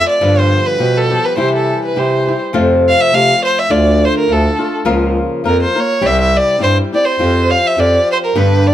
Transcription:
Already playing: nylon-string guitar F3 A3 C4 F4
0.09 violin D5
0.21 nylon-string guitar G2 D3 F3 G3 B3 G4, bass clarinet G2
0.38 violin C5
0.66 violin B4
0.79 bass clarinet B2, nylon-string guitar F3 G3 B3 G4
0.97 violin A4
1.11 nylon-string guitar F3 G3 B3 G4
1.25 violin B4
1.36 nylon-string guitar C3 E3 G3 E4 G4, bass clarinet C3, violin C5
1.55 violin A4
1.85 violin B4
1.96 bass clarinet C3, nylon-string guitar E3 G3 E4 G4, violin C5
2.27 nylon-string guitar G3 E4 G4
2.53 nylon-string guitar F2 C3 F3 A3 C4 F4, bass clarinet F2
2.88 violin F5
3.01 violin E5
3.12 bass clarinet C3, nylon-string guitar F3 A3 C4 F4, violin F5
3.45 violin C5
3.59 violin E5
3.70 bass clarinet D2, nylon-string guitar D3 A3 D4 F4, violin D5
4.05 violin C5
4.18 violin A#4
4.28 bass clarinet D2, nylon-string guitar D3 A3 D4 F4
4.32 violin A4
4.59 nylon-string guitar A3 D4 F4
4.85 bass clarinet C#2, nylon-string guitar C#3 F3 A#3 F4 A#4
5.44 bass clarinet F2, nylon-string guitar F3 A#3 F4 A#4, violin A#4
5.62 violin C5
5.75 nylon-string guitar A#3 F4 A#4
5.79 violin C#5
6.01 bass clarinet C2, nylon-string guitar C3 G3 C4 E4 G4
6.06 violin E5
6.21 violin E5
6.37 violin D5
6.58 bass clarinet G2, nylon-string guitar G3 C4 E4 G4
6.63 violin C5
6.92 nylon-string guitar C4 E4 G4, violin D5
7.05 violin C5
7.19 bass clarinet F2, nylon-string guitar F3 C4 F4 G4
7.50 violin F5
7.67 violin E5
7.77 bass clarinet F2, nylon-string guitar F3 C4 F4 G4, violin D5
8.12 violin C5
8.25 violin A#4
8.35 nylon-string guitar G2 D3 G3 B3 D4 G4, bass clarinet G2, violin B4
8.67 violin D5

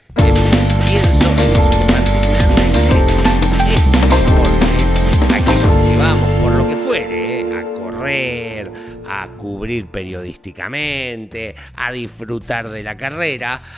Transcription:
0.16 analog synth bass G1, felt piano A#3 D4 F4, kick, closed hi-hat, ride
0.21 felt piano A4
0.36 snare, closed hi-hat, ride
0.45 snare
0.52 snare, closed hi-hat, ride
0.70 analog synth bass G1, closed hi-hat, ride
0.80 snare
0.87 closed hi-hat, ride
0.95 snare
1.04 kick, snare, closed hi-hat, ride
1.13 analog synth bass D2
1.21 snare, closed hi-hat, ride
1.37 felt piano A#3 D4 F4 A#4, snare, open hi-hat, ride
1.47 analog synth bass F1
1.52 felt piano A#3 D4 F4, kick, closed hi-hat, ride
1.57 felt piano A4
1.72 closed hi-hat, ride
1.81 ride
1.88 snare, closed hi-hat, ride
2.06 analog synth bass G1, closed hi-hat, ride
2.23 closed hi-hat, ride
2.33 snare
2.39 kick, closed hi-hat, ride
2.49 snare
2.57 analog synth bass F1, snare, closed hi-hat, ride
2.73 analog synth bass D2, felt piano A#3 D4 F4 A#4, open hi-hat, ride
2.83 ride
2.89 analog synth bass F1, analog synth pad G3 A3 D#4, felt piano C4 D#4 G4, synth pluck C5, kick, closed hi-hat, ride, shaker
2.94 felt piano A4
3.08 snare, closed hi-hat, ride
3.17 snare, high bongo, shaker
3.24 synth pluck A5, snare, closed hi-hat, ride, shaker
3.42 analog synth bass F1, closed hi-hat, ride, high bongo
3.52 snare
3.60 synth pluck G5, closed hi-hat, ride, shaker
3.69 snare
3.77 kick, snare, closed hi-hat, ride, high bongo, shaker
3.85 analog synth bass C2
3.93 snare, closed hi-hat, ride, shaker
4.03 high bongo
4.09 felt piano C4 D#4 G4 C5, snare, open hi-hat, ride, shaker
4.20 analog synth bass D#1, shaker
4.25 felt piano C4 D#4 G4, kick, closed hi-hat, ride, shaker
4.30 felt piano A4
4.37 high bongo
4.45 closed hi-hat, ride
4.54 ride, shaker
4.61 snare, closed hi-hat, ride, high bongo, shaker
4.79 analog synth bass F1, closed hi-hat, ride
4.95 closed hi-hat, ride, high bongo, shaker
5.05 snare
5.13 kick, closed hi-hat, ride, shaker
5.22 snare, high bongo
5.29 snare, closed hi-hat, ride, shaker
5.39 kick, snare
5.46 analog synth bass A1, felt piano C4 D#4 G4 C5, snare, open hi-hat, ride, shaker
5.56 high bongo, shaker
5.60 analog synth bass G1, felt piano A#3 D4, analog synth pad A#3 F4 A4, kick, crash
5.65 felt piano F4 A4

